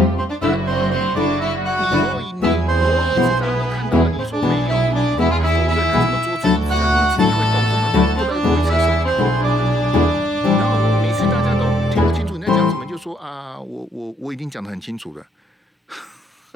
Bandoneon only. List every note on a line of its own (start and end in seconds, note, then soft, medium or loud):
0.19 0.24 C5 medium
0.30 0.36 D5 medium
0.41 0.53 E5 medium
0.67 0.89 C5 medium
0.91 1.14 C5 medium
1.15 1.39 D5 medium
1.41 1.52 E5 medium
1.65 2.12 F#5 loud
2.43 2.54 E5 loud
2.68 3.38 C5 loud
3.42 3.89 B4 medium
4.20 4.25 C5 medium
4.32 4.66 D5 medium
4.70 4.92 E5 loud
4.95 5.18 D5 medium
5.19 5.30 E5 medium
5.32 5.37 F5 medium
5.44 5.67 E5 loud
5.68 6.45 E5 loud
6.44 6.55 A5 loud
6.70 7.15 F#5 loud
7.19 8.21 A5 loud
8.19 8.30 C5 medium
8.31 8.69 D5 medium
8.69 9.03 E5 loud
9.07 9.41 C5 medium
9.44 11.92 D5 medium
12.48 12.71 C5 medium